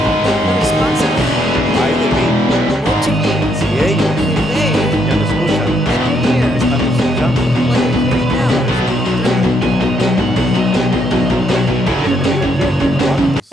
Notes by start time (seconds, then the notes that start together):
Already playing: G#1 G#2 D#3 G#3 B3 B4
0.05 kick
0.24 G#1 C#4 C#5, snare, open hi-hat
0.43 F#2
0.61 D#2 D#4 D#5, kick, open hi-hat
0.80 kick
0.99 D#2 D#4 D#5, snare, open hi-hat
1.17 E1 E2 B2 E3 B3 B4, kick, crash
1.37 E1 G#3 G#4
1.55 E1, kick
1.73 E1, snare, open hi-hat
2.11 E1, kick, snare
2.47 B1 E2 B2 E3, snare
2.68 C#2, snare
2.86 G#1 G#2 D#3 G#3, kick, crash
3.05 G#1 G#2 D#3 D#5, crash
3.23 G#1 G#2 D#3, snare, crash
3.42 G#2 D#3, kick, crash
3.61 G#1 G#2 D#3 C#5, kick, crash
3.80 G#2 D#3 C#5, kick, crash
3.98 G#1 G#2 D#3 D#5, snare, crash
4.17 F#2 G#2 D#3 C#5, kick, crash
4.36 G#1 G#2 D#3, kick, crash
4.55 G#1 G#2 D#3, crash
4.73 G#1 G#2 D#3 B4, snare, crash
4.92 G#1 G#2 D#3, kick, crash
5.11 G#1 G#2 D#3, kick, crash
5.29 G#2 D#3, kick, crash
5.47 G#1 G#2 D#3, snare, crash
5.67 G#2 D#3, kick, crash
5.86 E1 E2 B2 E3, kick, crash
6.04 E1 E2 B2 D#5, crash
6.23 E1 E2 B2, snare, crash
6.42 E2 B2, kick, crash
6.60 E1 E2 B2 C#5, kick, crash
6.79 E2 B2 C#5, kick, crash
6.98 E1 E2 B2 D#5, snare, crash
7.17 C#2 E2 B2 C#5, kick, crash
7.36 E1 E2 B2, kick, crash
7.55 E1 E2 B2, crash
7.74 E1 E2 B2 B4, snare, crash
7.93 E1 E2 B2, kick, crash
8.11 E1 E2 B2, kick, crash
8.30 E2 B2, kick, crash
8.49 C#2 E2 B2, snare, crash
8.68 B1 B2 F#3 B3, kick, crash
8.86 B1 B2 F#3, crash
9.05 B1 B2 F#3, crash
9.24 B1 B2 F#3, snare, crash
9.43 B2 F#3, kick, crash
9.61 B1 B2 F#3 G#5, kick, crash
9.80 B2 F#3 D#5, kick, crash
9.98 B1 B2 F#3, snare, crash
10.18 G#2 B2 F#3 F#5, kick, crash
10.36 B1 B2 F#3 F#5, kick, crash
10.55 B1 B2 F#3 D#5, crash
10.74 B1 B2 F#3, snare, crash
10.92 B1 B2 F#3, kick, crash
11.11 B1 B2 F#3, kick, crash
11.30 B2 F#3, kick, crash
11.48 B1 B2 F#3 C#5 F#5, snare, crash
11.67 B2 F#3 B4 D#5, kick, crash
11.86 F#1 F#2 C#3 F#3 G#4 C#5, kick, crash
12.03 F#1 F#2 C#3, crash
12.07 C#5
12.23 F#1 F#2 C#3, snare, crash
12.42 F#2 C#3, kick, crash
12.61 F#1 F#2 C#3, kick, crash
12.80 F#2 C#3, kick, crash
12.98 F#1 F#2 C#3, snare, crash
13.17 E2 F#2 C#3, kick, crash
13.36 F#1 F#2 C#3, kick, crash